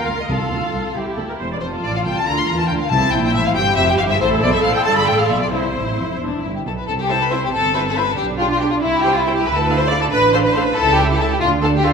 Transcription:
Already playing: violin section F4 A#4, viola section A#4
0.06 double bass section C#2, cello section C#2, violin section F5
0.20 violin section D#5
0.29 cello section C2, double bass section C2, timpani C3, violin section F4 A4 F5, viola section A4
0.51 double bass section D2, cello section D2
0.73 double bass section C2, cello section C2
0.95 double bass section C2, cello section C2, violin section E4 G4, viola section G4
1.17 cello section D2, double bass section D2, viola section A4
1.29 viola section A#4
1.39 double bass section E1, cello section E2, viola section C5
1.52 viola section D5
1.61 double bass section F1, cello section F2, viola section F4, violin section F4 A4 C5
1.84 double bass section A1, cello section A2, violin section D5
1.96 violin section F5
2.05 double bass section C2, cello section C3, violin section G5
2.16 violin section A5
2.26 double bass section D2, cello section D3, violin section F4 A#4 A#5
2.39 violin section C6
2.48 double bass section E2, cello section E3, violin section A#5
2.59 violin section A5
2.68 double bass section D2, cello section D3, violin section G5
2.81 violin section F5
2.91 double bass section C2, timpani C3, cello section C3, viola section E4, violin section E4 C5 A5
3.12 double bass section A#1, cello section A#2, violin section G5
3.25 violin section G5
3.34 double bass section A1, cello section A2, violin section E5
3.46 violin section F5
3.55 double bass section G1, cello section G2, violin section E4 G5, viola section G4
3.76 double bass section F1, cello section F2, violin section E5
3.89 violin section G5
3.98 double bass section G1, cello section G2, violin section F5
4.10 violin section E5
4.20 double bass section A1, cello section A2, violin section E4 C5, viola section A4
4.42 double bass section B1, cello section B2, violin section D5
4.53 violin section E5
4.63 double bass section A1, cello section A2, violin section F5
4.75 violin section G5
4.84 double bass section G1, cello section G2, violin section F4 D5 A5
4.96 violin section B5
5.06 double bass section A1, cello section A2, violin section G5
5.19 violin section F5
5.28 double bass section B1, cello section B2, violin section E5
5.42 violin section D5
5.52 double bass section C2, timpani C3, cello section C3, violin section E4 C5, viola section E4
5.74 double bass section A1, cello section A2
5.97 double bass section F1, cello section F2
6.19 double bass section E1, cello section E2, violin section D4
6.42 double bass section G1, cello section G2, violin section E4
6.55 violin section G4
6.64 double bass section B1, cello section B2, violin section A4
6.78 violin section B4
6.86 double bass section C2, cello section C4, violin section A4
7.00 violin section G4
7.09 viola section E4 C5, violin section A4 E5
7.21 violin section B4
7.30 viola section E4 C5, violin section C5 E5
7.43 violin section G4
7.52 double bass section G1, violin section A4
7.74 viola section E4 C5, violin section B4 E5
7.86 violin section A4
7.96 viola section E4 C5, violin section B4 E5
8.06 violin section A4
8.16 double bass section B1, cello section D4, violin section G4
8.38 viola section D4 G4, violin section F4 G5
8.51 violin section F4
8.60 viola section D4 G4, violin section G4 G5
8.71 violin section F4
8.81 double bass section C2, violin section E4, cello section E4
9.02 viola section E4 C5, violin section G4 G5
9.14 violin section F4
9.22 violin section E4
9.26 viola section E4 C5, violin section G5
9.35 violin section G4
9.46 double bass section D2, violin section B4
9.57 violin section A4
9.66 viola section D4 A4, violin section B4 F5
9.79 violin section C5
9.89 viola section D4 A4, violin section D5 F5
10.02 violin section A4
10.11 double bass section A1, cello section D4, violin section B4
10.34 viola section D4 A4, violin section C5 F5
10.45 violin section B4
10.54 viola section D4 A4, violin section C5 F5
10.66 violin section B4
10.76 double bass section C#2, cello section E4, violin section A4
10.98 viola section E4 A4, violin section G4 E5
11.11 violin section G4
11.20 viola section E4 A4, violin section A4 E5
11.32 violin section G4
11.41 double bass section D2, cello section D4, violin section F4
11.62 viola section D4 A4, violin section A4 F5
11.75 violin section G4
11.84 viola section D4 A4, violin section F4 F5

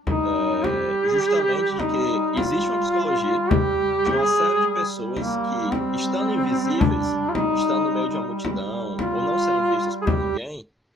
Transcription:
0.06 duduk G3 D#4, frame drum
0.64 duduk G4, frame drum
1.79 duduk D#4, frame drum
2.37 duduk F4, frame drum
3.50 duduk G4, frame drum
4.06 duduk G#4, frame drum
5.17 duduk A#3, frame drum
5.72 duduk C4, frame drum
6.80 duduk D4, frame drum
7.29 duduk F4
7.34 duduk D#4, frame drum
8.45 frame drum
8.98 duduk F4, frame drum
10.01 duduk G#4
10.06 duduk G4, frame drum

